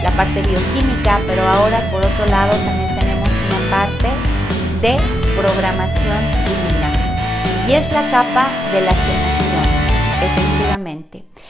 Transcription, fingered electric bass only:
0.08 D2
0.45 G1
0.57 E1
0.81 D2
1.05 E1
1.18 E1
1.31 A1
1.81 E1
2.03 E1
2.28 G1
2.55 E1
2.65 E1
2.91 E1
3.01 E1
3.15 E1
3.26 A1
3.76 E1
4.00 E1
4.25 G1
4.48 E1
4.61 E1
4.86 E1
4.99 E1
5.11 E1
5.24 A1
5.72 E1
5.97 D2
6.33 G1
6.45 E1
6.70 D2
6.94 E1
7.06 E1
7.19 A1
7.67 E1
8.92 D2
9.16 D2
9.40 D2
9.65 D2
9.89 A2
10.13 D2
10.39 D2
10.63 D2

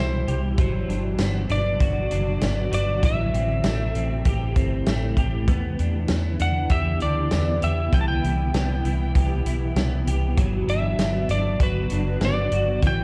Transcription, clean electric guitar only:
Already playing: E3 B3 E4 G4
0.28 G4
0.58 F#3
0.89 D4
1.19 B3
1.50 D4
1.80 F#4
2.11 D4
2.42 B3
2.72 F#4
3.03 E3
3.34 C4
3.64 A3
3.96 C4
4.26 G4
4.56 C4
4.87 A3
5.18 G4
5.48 B3
5.79 D4
6.10 B3
6.40 D4
6.70 G4
7.01 D4
7.32 B3
7.62 G4
7.93 E3
8.23 E4
8.55 B3
8.85 E4
9.15 G4
9.46 E4
9.77 B3
10.07 G4
10.38 F#3
10.69 D4
11.00 B3
11.31 D4
11.61 F#4
11.92 D4
12.22 B3
12.53 F#4
12.84 E3

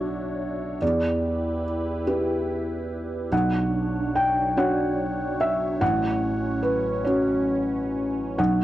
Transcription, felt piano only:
Already playing: B1 D4 F#4 C#5 E5 F#5
0.81 E2 D5
2.07 E4 G4 B4
3.32 B1 F#5
4.15 G5
4.57 D4 F#4 C#5 F#5
5.41 E5
5.81 A1 F#5
6.63 B4
7.05 C#4 F#4 C#5
8.38 B1 F#5

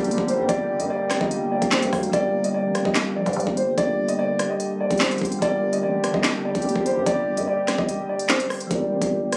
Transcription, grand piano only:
Already playing: D5
0.28 C5
0.49 D5
0.80 D#5
0.90 D5
1.21 D#5
1.52 D5
1.72 C5
2.13 D5
2.44 D#5
2.54 D5
2.85 D#5
3.16 D5
3.57 C5
3.78 D5
4.09 D#5
4.19 D5
4.50 D#5
4.80 D5
5.01 C5
5.42 D5
5.73 D#5
5.83 D5
6.14 D#5
6.45 D5
6.86 C5
7.06 D5
7.37 D#5
7.47 D5
7.78 D#5
8.09 D5
8.30 C5

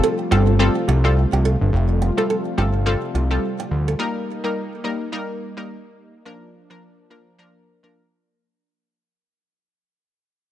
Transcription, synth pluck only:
0.31 G3 C4 F4 A4
0.59 G3 C4 F4 A4
1.04 G3 C4 F4 A4
2.17 G3 C4 F4 A4
2.58 G3 C4 F4 A4
2.86 G3 C4 F4 A4
3.31 G3 C4 F4 A4
3.99 G3 A#3 D#4 A#4
4.44 G3 A#3 D#4 A#4
4.84 G3 A#3 D#4 A#4
5.12 G3 A#3 D#4 A#4
5.57 G3 A#3 D#4 A#4
6.25 F3 A#3 D4 A#4
6.70 F3 A#3 D4 A#4
7.10 F3 A#3 D4 A#4
7.38 F3 A#3 D4 A#4
7.83 F3 A#3 D4 A#4

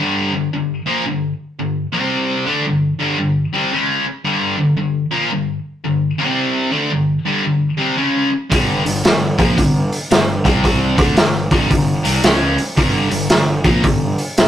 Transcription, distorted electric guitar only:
0.00 G2 D3 G3
0.33 G2 D3
0.53 G2 D3
0.86 A#2 F3 A#3
1.06 G2 D3
1.59 G2 D3
1.92 C3 G3 C4
2.46 D3 A3 D4
2.66 G2 D3
3.00 G2 D3 G3
3.18 G2 D3
3.53 C3 G3 C4
3.72 C#3 G#3 C#4
4.06 muted distorted electric guitar stroke
4.25 G2 D3 G3
4.57 G2 D3
4.77 G2 D3
5.11 A#2 F3 A#3
5.31 G2 D3
5.84 G2 D3
6.18 C3 G3 C4
6.71 D3 A3 D4
6.91 G2 D3
7.26 G2 D3 G3
7.44 G2 D3
7.78 C3 G3 C4
7.97 C#3 G#3 C#4
8.32 muted distorted electric guitar stroke
8.50 G2 D3 G3
8.85 G2 D3
9.04 G2 D3
9.38 A#2 F3 A#3
9.57 G2 D3
10.11 G2 D3
10.44 C3 G3 C4
10.97 D3 A3 D4
11.17 G2 D3
11.51 G2 D3 G3
11.70 G2 D3
12.03 C3 G3 C4
12.23 C#3 G#3 C#4
12.58 muted distorted electric guitar stroke
12.76 G2 D3 G3
13.11 G2 D3
13.31 G2 D3
13.64 A#2 F3 A#3
13.84 G2 D3
14.38 G2 D3

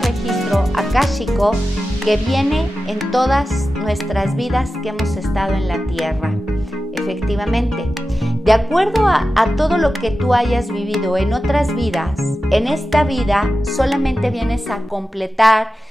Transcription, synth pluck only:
0.04 F#3 G#3 A#3 C#4 G#4
0.28 F#3 G#3 A#3 C#4 D#4
0.53 F#3 G#3 A#3 C#4 G#4
0.78 F#3 G#3 A#3 C#4 G#4
1.02 F#3 G#3 A#3 C#4 D#4
1.27 F#3 G#3 A#3 C#4 G#4
1.52 F#3 G#3 C#4 G#4
1.77 F#3 G#3 C#4 G#4
2.02 F#3 G#3 C#4 G#4
2.26 F#3 G#3 C#4 G#4
2.51 F#3 G#3 C#4 G#4
2.76 F#3 G#3 C#4 G#4
3.01 F#3 G#3 C#4 E4
3.26 F#3 G#3 C#4 G#4
3.50 E3 G#3 C#4 G#4
3.75 E3 G#3 C#4 G#4
4.00 E3 G#3 C#4 G#4
4.25 E3 G#3 C#4 G#4
4.49 E3 G#3 C#4 E4
4.74 E3 G#3 C#4 G#4
4.99 E3 G#3 C#4 G#4
5.24 E3 G#3 C#4 D#4
5.48 F#3 B3 D#4 G#4
5.73 F#3 B3 D#4 G#4
5.98 F#3 B3 D#4 G#4
6.23 F#3 B3 D#4 G#4
6.48 F#3 B3 D#4 G#4
6.72 F#3 B3 D#4 G#4
6.97 F#3 B3 D#4 A#4
7.22 F#3 B3 D#4 G#4
7.47 E3 A#3 C#4 A#4
7.71 E3 A#3 C#4 A#4
7.96 E3 A#3 C#4 C#5
8.21 E3 A#3 C#4 A#4
8.46 E3 A#3 C#4 A#4
8.71 E3 A#3 C#4 A#4
8.95 E3 A#3 C#4 A#4
9.20 E3 A#3 C#4 F#4
9.45 F#3 G#3 C#4 G#4
9.70 F#3 G#3 C#4 G#4
9.95 F#3 G#3 C#4 G#4
10.20 F#3 G#3 C#4 G#4
10.44 F#3 G#3 C#4 G#4
10.69 F#3 G#3 C#4 G#4
10.94 F#3 G#3 C#4 G#4
11.19 F#3 G#3 C#4 G#4
11.44 E3 G#3 C#4 G#4
11.68 E3 G#3 C#4 G#4
11.93 E3 G#3 C#4 G#4
12.18 E3 G#3 C#4 G#4
12.43 E3 G#3 C#4 G#4
12.68 E3 G#3 C#4 G#4
12.93 E3 G#3 C#4 G#4
13.17 E3 G#3 C#4 G#4
13.42 F#3 B3 D#4 G#4
13.67 F#3 B3 D#4 G#4
13.92 F#3 B3 D#4 G#4
14.16 F#3 B3 D#4 G#4
14.41 F#3 B3 D#4 A#4
14.66 F#3 B3 D#4 F#4

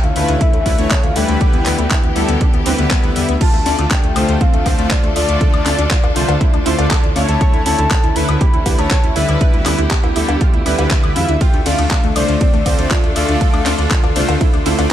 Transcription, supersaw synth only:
0.16 D3 A3 E4 B4
0.66 D3 A3 E4 B4
0.79 D3 A3 E4 C#5
1.16 D3 G3 E4 B4
1.66 D3 G3 E4 B4
2.16 D3 G3 E4 A4
2.66 D3 G3 E4 B4
2.79 D3 G3 E4 B4
3.16 G3 E4 E5
3.66 D3 A3 F4 D5
4.16 D3 A3 F4 C5
4.66 D3 A3 F4 C5
4.79 D3 A3 F4 D5
5.16 D3 A3 F4 D5
5.66 D3 A3 F4 D5
6.16 D3 A3 F4 C5
6.66 D3 A3 F4 C5
6.79 D3 A3 F4 D5
7.16 D3 A3 E4 C#5
7.66 D3 A3 E4 C#5
8.16 D3 A3 E4 B4
8.66 D3 A3 E4 B4
8.79 D3 A3 E4 C#5
9.16 D3 G3 E4 B4
9.66 D3 G3 E4 B4
10.16 D3 G3 E4 A4
10.66 D3 G3 E4 B4
10.79 D3 G3 E4 B4
11.16 G3 E4 E5
11.66 D3 A3 F4 D5
12.16 D3 A3 F4 C5
12.66 D3 A3 F4 C5
12.79 D3 A3 F4 D5
13.16 D3 A3 F4 D5
13.66 D3 A3 F4 D5
14.16 D3 A3 F4 C5
14.66 D3 A3 F4 C5
14.79 D3 A3 F4 D5

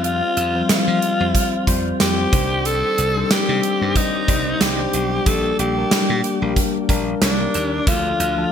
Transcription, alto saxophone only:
0.05 F4
0.71 F4
2.01 G4
2.66 A4
3.31 G4
3.97 D#4
4.62 G4
5.27 A4
5.60 G4
7.23 D4
7.88 F4

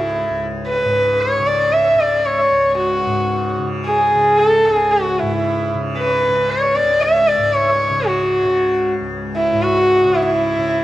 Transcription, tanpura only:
Already playing: C#2 G#2 C#3
0.30 C#2
0.84 G#2
1.39 C#3
1.96 C#3
2.51 C#2
3.06 G#2
3.59 C#3
4.15 C#3
4.67 C#2
5.22 G#2
5.75 C#3
6.29 C#3
6.83 C#2
7.38 G#2
7.90 C#3
8.44 C#3
9.01 C#2
9.52 G#2
10.05 C#3
10.59 C#3

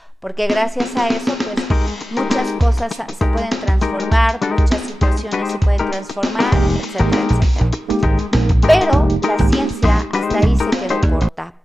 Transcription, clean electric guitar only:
1.71 G#3 D#4 G4 A#4
1.88 muted clean electric guitar stroke
2.01 muted clean electric guitar stroke
2.17 G#3 D#4 G4 A#4
2.30 G#3 D#4 G4 A#4
2.60 muted clean electric guitar stroke
2.77 muted clean electric guitar stroke
2.91 muted clean electric guitar stroke
3.08 muted clean electric guitar stroke
3.21 G#3 D#4 G4 A#4
3.39 muted clean electric guitar stroke
3.52 muted clean electric guitar stroke
3.68 muted clean electric guitar stroke
3.81 G#3 D#4 G4 A#4
3.99 G#3 D#4 G4 A#4
4.42 G#3 D#4 G4 A#4
4.72 muted clean electric guitar stroke
5.02 G#3 D#4 G4 C5
5.18 muted clean electric guitar stroke
5.33 G#3 D#4 G4 C5
5.63 muted clean electric guitar stroke
5.79 G#3 D#4 G4 A#4
5.93 muted clean electric guitar stroke
6.10 muted clean electric guitar stroke
6.39 G#3 D#4 G4 A#4
6.51 G#3 D#4 G4 A#4
6.69 muted clean electric guitar stroke
6.83 muted clean electric guitar stroke
7.00 G#3 D#4 G4 A#4
7.12 G#3 D#4 G4 A#4
7.42 muted clean electric guitar stroke
7.60 muted clean electric guitar stroke
7.73 muted clean electric guitar stroke
7.90 muted clean electric guitar stroke
8.03 G#3 D#4 G4 A#4
8.20 muted clean electric guitar stroke
8.33 muted clean electric guitar stroke
8.51 muted clean electric guitar stroke
8.63 G#3 D#4 G4 A#4
8.80 G#3 D#4 G4 A#4
9.24 G#3 D#4 G4 A#4
9.54 muted clean electric guitar stroke
9.84 G#3 D#4 G4 C5
10.00 muted clean electric guitar stroke
10.13 G#3 D#4 G4 C5
10.44 muted clean electric guitar stroke
10.60 G#3 D#4 G4 A#4
10.90 G#3 D#4 G4 C5
11.22 muted clean electric guitar stroke

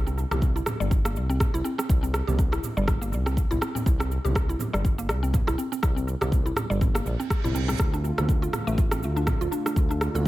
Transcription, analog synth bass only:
Already playing: C2
0.31 C2
0.80 G1
1.16 C2
1.54 C2
1.90 C2
2.28 C2
2.77 G1
3.12 C2
3.51 C2
3.86 C2
4.25 C2
4.74 G1
5.09 C2
5.48 C2
5.83 C2
6.22 C2
6.71 G1
7.06 A#1
7.44 C2
7.80 D2
8.18 D2
8.67 A1
9.02 D2
9.41 D2
9.76 D2
10.15 D2

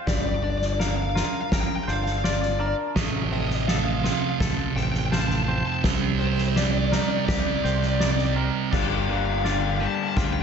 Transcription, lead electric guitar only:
0.07 D5
0.14 D5
0.21 D5
0.27 D5
0.35 D5
0.43 D5
0.50 D5
0.58 D5
0.66 D5
0.73 D5
0.80 F5
0.88 F5
0.95 F5
1.02 F5
1.10 F5
1.18 F5
1.25 F5
1.33 F5
1.41 F5
1.54 G5
1.61 G5
1.67 G5
1.76 G5
1.84 G5
1.89 F5
1.96 F5
2.04 F5
2.12 F5
2.18 F5
2.25 D5
2.33 D5
2.42 D5
2.50 D5
2.59 D5
2.66 D5
3.33 D#5
3.41 D#5
3.48 D#5
3.55 D#5
3.62 D#5
3.68 F5
3.75 F5
3.84 F5
3.91 F5
4.00 F5
4.06 F5
4.13 F5
4.21 F5
4.29 F5
4.76 G5
4.83 G5
4.92 G5
4.99 G5
5.06 G5
5.12 A5
5.19 A5
5.28 A5
5.36 A5
5.43 A5
5.50 A5
5.58 A5
5.66 A5
5.73 A5
6.19 C5
6.27 C5
6.33 C5
6.42 C5
6.48 C5
6.56 D5
6.64 D5
6.71 D5
6.78 D5
6.85 D5
6.93 D5
7.02 D5
7.10 D5
7.17 D5
7.25 D5
7.32 D5
7.41 D5
7.47 D5
7.56 D5
7.64 D5
7.72 D5
7.78 D5
7.87 D5
7.95 D5
8.03 D5
8.10 D5
8.17 D5
8.24 D5
8.72 F5
8.80 F5
8.88 F5
8.95 F5
9.02 F5
9.10 F5
9.16 F5
9.25 F5
9.33 F5
9.39 F5
9.47 F5
9.54 F5
9.61 F5
9.69 F5
9.77 F5 A5
9.88 A5
9.95 A5
10.03 A5
10.09 A5
10.17 G5
10.25 G5
10.33 G5

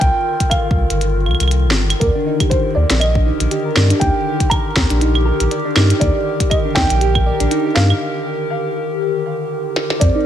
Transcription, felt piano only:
0.00 G5
0.50 F5
2.00 A#4
2.50 C5
2.75 D5
3.00 D#5
4.00 G5
4.50 A#5
6.00 D5
6.50 D#5
6.75 G5
7.75 F5
10.00 D5

